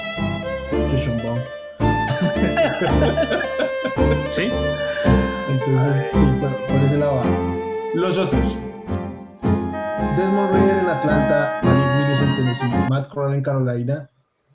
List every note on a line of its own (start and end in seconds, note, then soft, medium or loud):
0.00 0.45 E5 loud
0.17 0.40 G1 medium
0.17 0.34 C3 medium
0.17 0.34 E3 medium
0.17 0.34 G3 medium
0.17 0.35 C4 medium
0.17 0.35 E4 medium
0.45 0.71 C2 soft
0.45 0.74 C5 medium
0.71 0.95 D2 medium
0.71 0.80 D3 medium
0.71 0.94 A3 medium
0.71 0.81 A3 medium
0.71 0.94 D4 medium
0.71 0.81 D4 medium
0.71 0.95 F4 medium
0.71 0.81 F4 medium
0.71 1.20 D5 medium
1.18 1.29 E5 medium
1.27 1.37 D5 medium
1.36 1.48 C5 medium
1.46 1.54 D5 medium
1.80 2.03 A1 medium
1.80 1.89 D3 medium
1.80 2.03 A3 medium
1.80 1.89 A3 medium
1.80 2.03 D4 medium
1.80 1.89 D4 medium
1.80 2.03 F4 medium
1.80 1.90 F4 medium
1.80 2.11 A5 loud
2.09 2.38 D5 medium
2.33 2.57 D2 medium
2.33 2.51 D3 medium
2.33 2.57 A3 medium
2.33 2.52 A3 medium
2.33 2.57 D4 soft
2.33 2.52 D4 medium
2.33 2.57 F4 medium
2.33 2.52 F4 medium
2.33 2.92 E5 medium
2.88 3.12 D2 medium
2.88 2.98 D3 medium
2.88 2.98 A#3 medium
2.88 3.11 C4 medium
2.88 2.98 C4 medium
2.88 3.11 D4 medium
2.88 2.98 F4 medium
2.88 3.11 A#4 medium
2.88 3.46 D5 medium
3.44 3.98 C5 loud
3.96 4.20 D2 medium
3.96 4.06 D3 medium
3.96 4.06 A#3 medium
3.96 4.19 C4 medium
3.96 4.06 C4 medium
3.96 4.20 D4 medium
3.96 4.06 F4 loud
3.96 4.20 A#4 medium
3.96 4.28 C5 loud
4.26 5.08 D5 loud
4.50 4.74 D2 medium
4.50 4.68 D3 medium
4.50 4.68 A#3 medium
4.50 4.73 C4 medium
4.50 4.68 C4 medium
4.50 4.74 D4 soft
4.50 4.68 F4 medium
4.50 4.74 A#4 medium
5.04 5.29 C2 medium
5.04 5.14 C3 medium
5.04 5.14 F3 medium
5.04 5.14 A3 medium
5.04 5.27 C4 medium
5.04 5.14 C4 medium
5.04 5.28 F4 medium
5.04 5.14 F4 medium
5.04 5.28 A4 medium
5.04 5.63 C5 loud
5.61 5.89 A4 medium
5.87 6.43 G4 medium
6.13 6.36 C2 medium
6.13 6.22 C3 medium
6.13 6.22 E3 medium
6.13 6.23 G3 medium
6.13 6.36 C4 medium
6.13 6.23 C4 medium
6.13 6.36 E4 medium
6.13 6.23 E4 medium
6.13 6.36 G4 medium
6.42 6.71 C5 medium
6.67 6.91 G1 medium
6.67 6.85 C3 medium
6.67 6.85 E3 medium
6.67 6.85 G3 medium
6.67 6.91 C4 soft
6.67 6.86 C4 medium
6.67 6.91 E4 soft
6.67 6.86 E4 medium
6.67 6.91 G4 medium
6.67 6.99 E5 medium
6.96 7.22 D#2 medium
6.96 8.89 A4 medium
7.22 7.46 F2 medium
7.22 7.32 F3 medium
7.22 7.32 G3 medium
7.22 7.46 A3 medium
7.22 7.32 C4 medium
7.22 7.46 F4 medium
7.22 7.33 F4 medium
7.22 7.46 G4 medium
8.31 8.56 C2 medium
8.31 8.41 F3 medium
8.31 8.41 G3 medium
8.31 8.55 A3 medium
8.31 8.42 C4 medium
8.31 8.55 F4 medium
8.31 8.42 F4 medium
8.31 8.55 G4 medium
8.87 9.11 F2 medium
8.87 9.05 F3 medium
8.87 9.05 G3 medium
8.87 9.11 A3 soft
8.87 9.05 C4 medium
8.87 9.11 F4 soft
8.87 9.06 F4 medium
8.87 9.11 G4 medium
9.42 9.66 F2 medium
9.42 9.52 C3 medium
9.42 9.52 D#3 medium
9.42 9.66 G#3 medium
9.42 9.53 G#3 medium
9.42 9.53 C4 medium
9.42 9.66 D#4 medium
9.42 9.66 F4 medium
9.42 9.53 F4 medium
9.42 11.64 G#5 medium
9.73 9.98 D#4 soft
9.73 10.00 D#5 medium
9.97 10.21 C2 medium
9.97 10.15 C3 medium
9.97 10.15 D#3 medium
9.97 10.21 G#3 soft
9.97 10.15 G#3 medium
9.97 10.15 C4 medium
9.97 10.50 C4 medium
9.97 10.21 D#4 soft
9.97 10.21 F4 soft
9.97 10.16 F4 medium
9.97 10.50 C5 medium
10.52 10.76 F2 medium
10.52 10.62 C3 medium
10.52 10.62 D#3 medium
10.52 10.76 G#3 medium
10.52 10.62 G#3 medium
10.52 10.62 C4 medium
10.52 11.05 C4 medium
10.52 10.76 D#4 medium
10.52 10.76 F4 medium
10.52 10.62 F4 medium
10.52 11.05 C5 medium
11.07 11.31 C2 medium
11.07 11.25 C3 medium
11.07 11.25 D#3 medium
11.07 11.31 G#3 soft
11.07 11.25 G#3 medium
11.07 11.25 C4 medium
11.07 11.31 D#4 soft
11.07 11.60 D#4 medium
11.07 11.31 F4 soft
11.07 11.25 F4 medium
11.07 11.60 D#5 medium
11.62 11.86 F2 medium
11.62 11.71 C3 medium
11.62 11.71 F3 medium
11.62 11.72 G#3 medium
11.62 11.85 C4 medium
11.62 11.72 C#4 medium
11.62 11.86 C#4 medium
11.62 12.15 C#4 medium
11.62 11.86 F4 medium
11.62 11.72 F4 medium
11.62 12.20 C#5 medium
11.62 12.74 A#5 medium
12.17 12.40 F2 soft
12.17 12.34 C3 medium
12.17 12.34 F3 medium
12.17 12.34 G#3 medium
12.17 12.40 C4 soft
12.17 12.40 C#4 soft
12.17 12.35 C#4 medium
12.17 12.32 D#4 medium
12.17 12.40 F4 soft
12.17 12.35 F4 medium
12.17 12.31 D#5 medium
12.46 12.52 F4 medium
12.46 12.52 F5 medium
12.60 12.66 G4 medium
12.60 12.66 G5 medium
12.71 12.88 F2 medium
12.71 12.81 C3 medium
12.71 12.81 F3 medium
12.71 12.81 G#3 medium
12.71 12.88 C4 medium
12.71 12.88 C#4 medium
12.71 12.81 C#4 medium
12.71 12.88 F4 medium
12.71 12.81 F4 medium
12.71 12.88 F4 medium
12.71 12.88 F5 medium
12.71 12.88 G#5 medium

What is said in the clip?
que Sean sí. Entonces, sí, por, ese lado va. Los otros. Desmond Reader en Atlanta, Malik Willis en Tennessee, Matt Corral en Carolina.